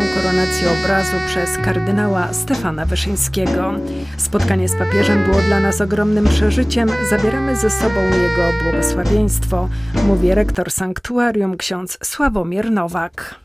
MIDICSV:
0, 0, Header, 1, 5, 480
1, 0, Start_track
1, 0, Tempo, 928793
1, 1788, Time_signature, 4, 2, 24, 8
1, 5451, End_track
2, 0, Start_track
2, 0, Title_t, "Muted trumpet"
2, 0, Program_c, 0, 59
2, 0, Note_on_c, 0, 66, 105
2, 1310, Note_off_c, 0, 66, 0
2, 2425, Note_on_c, 0, 69, 67
2, 2530, Note_on_c, 0, 71, 83
2, 2538, Note_off_c, 0, 69, 0
2, 2665, Note_on_c, 0, 68, 69
2, 2673, Note_off_c, 0, 71, 0
2, 2748, Note_off_c, 0, 68, 0
2, 2773, Note_on_c, 0, 69, 74
2, 2958, Note_off_c, 0, 69, 0
2, 3566, Note_on_c, 0, 71, 81
2, 3739, Note_on_c, 0, 67, 65
2, 3747, Note_off_c, 0, 71, 0
2, 4064, Note_on_c, 0, 70, 87
2, 4072, Note_off_c, 0, 67, 0
2, 4682, Note_off_c, 0, 70, 0
2, 5451, End_track
3, 0, Start_track
3, 0, Title_t, "Hollow-body jazz guitar"
3, 0, Program_c, 1, 26
3, 0, Note_on_c, 1, 50, 51
3, 0, Note_on_c, 1, 54, 50
3, 0, Note_on_c, 1, 60, 55
3, 0, Note_on_c, 1, 63, 53
3, 1781, Note_off_c, 1, 50, 0
3, 1783, Note_off_c, 1, 54, 0
3, 1787, Note_on_c, 1, 50, 44
3, 1789, Note_on_c, 1, 54, 49
3, 1790, Note_off_c, 1, 63, 0
3, 1791, Note_off_c, 1, 60, 0
3, 1792, Note_on_c, 1, 64, 52
3, 1793, Note_on_c, 1, 61, 54
3, 2074, Note_off_c, 1, 50, 0
3, 2075, Note_off_c, 1, 54, 0
3, 2077, Note_off_c, 1, 64, 0
3, 2078, Note_off_c, 1, 61, 0
3, 2584, Note_on_c, 1, 50, 51
3, 2584, Note_on_c, 1, 54, 57
3, 2591, Note_on_c, 1, 61, 57
3, 2591, Note_on_c, 1, 64, 56
3, 2731, Note_off_c, 1, 54, 0
3, 2732, Note_off_c, 1, 50, 0
3, 2735, Note_off_c, 1, 61, 0
3, 2735, Note_off_c, 1, 64, 0
3, 3231, Note_on_c, 1, 50, 56
3, 3231, Note_on_c, 1, 61, 60
3, 3232, Note_on_c, 1, 54, 60
3, 3235, Note_on_c, 1, 64, 64
3, 3517, Note_off_c, 1, 50, 0
3, 3517, Note_off_c, 1, 61, 0
3, 3518, Note_off_c, 1, 54, 0
3, 3519, Note_off_c, 1, 64, 0
3, 4512, Note_on_c, 1, 58, 52
3, 4512, Note_on_c, 1, 62, 65
3, 4515, Note_on_c, 1, 64, 60
3, 4652, Note_off_c, 1, 58, 0
3, 4652, Note_off_c, 1, 62, 0
3, 4653, Note_off_c, 1, 64, 0
3, 5145, Note_on_c, 1, 58, 52
3, 5151, Note_on_c, 1, 62, 50
3, 5152, Note_on_c, 1, 64, 55
3, 5427, Note_off_c, 1, 58, 0
3, 5430, Note_off_c, 1, 62, 0
3, 5431, Note_off_c, 1, 64, 0
3, 5451, End_track
4, 0, Start_track
4, 0, Title_t, "Upright bass"
4, 0, Program_c, 2, 32
4, 0, Note_on_c, 2, 38, 74
4, 795, Note_off_c, 2, 38, 0
4, 818, Note_on_c, 2, 33, 84
4, 1444, Note_off_c, 2, 33, 0
4, 1466, Note_on_c, 2, 38, 49
4, 1616, Note_off_c, 2, 38, 0
4, 1626, Note_on_c, 2, 36, 61
4, 1776, Note_off_c, 2, 36, 0
4, 1779, Note_on_c, 2, 38, 66
4, 2249, Note_off_c, 2, 38, 0
4, 2267, Note_on_c, 2, 42, 76
4, 2734, Note_off_c, 2, 42, 0
4, 2748, Note_on_c, 2, 40, 72
4, 3215, Note_off_c, 2, 40, 0
4, 3224, Note_on_c, 2, 38, 81
4, 3692, Note_off_c, 2, 38, 0
4, 3699, Note_on_c, 2, 36, 66
4, 4168, Note_off_c, 2, 36, 0
4, 4183, Note_on_c, 2, 34, 82
4, 4647, Note_off_c, 2, 34, 0
4, 4666, Note_on_c, 2, 33, 76
4, 5127, Note_off_c, 2, 33, 0
4, 5138, Note_on_c, 2, 31, 92
4, 5451, Note_off_c, 2, 31, 0
4, 5451, End_track
5, 0, Start_track
5, 0, Title_t, "Drums"
5, 336, Note_on_c, 9, 25, 33
5, 336, Note_on_c, 9, 38, 50
5, 336, Note_on_c, 9, 44, 48
5, 388, Note_off_c, 9, 38, 0
5, 388, Note_off_c, 9, 44, 0
5, 821, Note_off_c, 9, 25, 0
5, 821, Note_on_c, 9, 25, 37
5, 1308, Note_off_c, 9, 25, 0
5, 1308, Note_on_c, 9, 25, 37
5, 1308, Note_on_c, 9, 38, 46
5, 1308, Note_on_c, 9, 44, 54
5, 1360, Note_off_c, 9, 38, 0
5, 1360, Note_off_c, 9, 44, 0
5, 1786, Note_off_c, 9, 25, 0
5, 1786, Note_on_c, 9, 25, 39
5, 1786, Note_on_c, 9, 38, 39
5, 1838, Note_off_c, 9, 38, 0
5, 2270, Note_on_c, 9, 38, 55
5, 2270, Note_on_c, 9, 44, 58
5, 2322, Note_off_c, 9, 38, 0
5, 2322, Note_off_c, 9, 44, 0
5, 2750, Note_off_c, 9, 25, 0
5, 2750, Note_on_c, 9, 25, 42
5, 2750, Note_on_c, 9, 38, 36
5, 2802, Note_off_c, 9, 38, 0
5, 3230, Note_on_c, 9, 38, 52
5, 3230, Note_on_c, 9, 44, 55
5, 3282, Note_off_c, 9, 38, 0
5, 3282, Note_off_c, 9, 44, 0
5, 3550, Note_on_c, 9, 38, 32
5, 3602, Note_off_c, 9, 38, 0
5, 3709, Note_off_c, 9, 25, 0
5, 3709, Note_on_c, 9, 25, 36
5, 3709, Note_on_c, 9, 38, 36
5, 3761, Note_off_c, 9, 38, 0
5, 4031, Note_on_c, 9, 38, 44
5, 4083, Note_off_c, 9, 38, 0
5, 4194, Note_on_c, 9, 38, 55
5, 4194, Note_on_c, 9, 44, 51
5, 4246, Note_off_c, 9, 38, 0
5, 4246, Note_off_c, 9, 44, 0
5, 4676, Note_off_c, 9, 25, 0
5, 4676, Note_on_c, 9, 25, 40
5, 4676, Note_on_c, 9, 38, 40
5, 4728, Note_off_c, 9, 38, 0
5, 5148, Note_on_c, 9, 38, 56
5, 5148, Note_on_c, 9, 44, 54
5, 5200, Note_off_c, 9, 38, 0
5, 5200, Note_off_c, 9, 44, 0
5, 5451, Note_off_c, 9, 25, 0
5, 5451, End_track
0, 0, End_of_file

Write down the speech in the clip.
koronację obrazu przez kardynała Stefana Wyszyńskiego. Spotkanie z papieżem było dla nas ogromnym przeżyciem. Zabieramy ze sobą jego błogosławieństwo, mówi rektor sanktuarium ksiądz Sławomir Nowak.